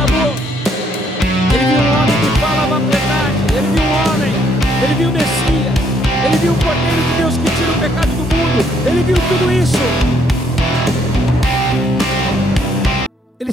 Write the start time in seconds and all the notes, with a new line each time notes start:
0.07 C2 C3, kick, crash
0.37 crash
0.65 snare, crash
0.94 crash
1.21 F#2 F#3, kick, crash
1.49 C3 C4, kick, snare, crash
1.78 C2 C3, high tom
1.93 mid tom
2.06 A1 A2, snare
2.22 snare
2.34 C2 C3 G3 C4, kick, open hi-hat
2.63 C3 G3
2.91 C2 C3 G3 C4, snare, open hi-hat
3.20 G1 C3 G3
3.48 G2 C3 G3, kick, open hi-hat
3.77 C2 C3 G3 C4, kick
3.92 snare
4.05 A1 C3 G3, snare, open hi-hat
4.33 C2 C3 G3
4.61 C2 C3 G3 C4, kick, open hi-hat
4.90 C2 C3 G3
5.18 C2 C3 G3 C4, snare, open hi-hat
5.47 C2 C3 G3, kick
5.76 C2 C3 G3, kick, open hi-hat
6.04 C2 C3 G3 C4, kick
6.32 D2 C3 G3, snare, open hi-hat
6.60 E1 E2 B2 E3, kick
6.89 E1 E2 B2 E3, open hi-hat
7.18 E2 B2
7.45 E1 E2 B2 E3, snare, open hi-hat
7.74 B1 E2 B2
8.02 B1 E2 B2, kick, open hi-hat
8.30 E1 E2 B2 E3, kick
8.59 D2 E2 B2, snare, open hi-hat
8.87 E1 E2 B2
9.15 E1 E2 B2 E3, kick, open hi-hat
9.45 E1 E2 B2
9.60 snare
9.73 E1 E2 B2 E3, snare, open hi-hat
10.01 E1 E2 B2, kick
10.30 E1 E2 B2, kick, open hi-hat
10.58 E1 E2 B2 E3, kick
10.73 snare
10.86 E1 E2 B2, snare, open hi-hat
11.15 B1 E2 B2, kick
11.28 floor tom
11.43 C2 C3 G3 C4, kick, open hi-hat
11.71 C3 G3
11.99 C2 C3 G3 C4, snare, open hi-hat
12.29 G1 C3 G3
12.56 G2 C3 G3, kick, open hi-hat
12.85 C2 C3 G3 C4, kick